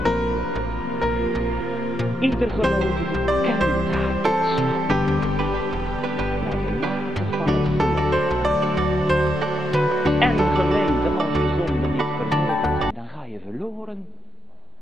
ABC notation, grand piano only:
X:1
M:4/4
L:1/8
Q:"Swing 16ths" 1/4=93
K:Dmix
V:1 name="Grand piano"
_B3 B4 z | c2 d c2 A2 G- | G6- G z | A c d2 c2 B2 |
A6 z2 |]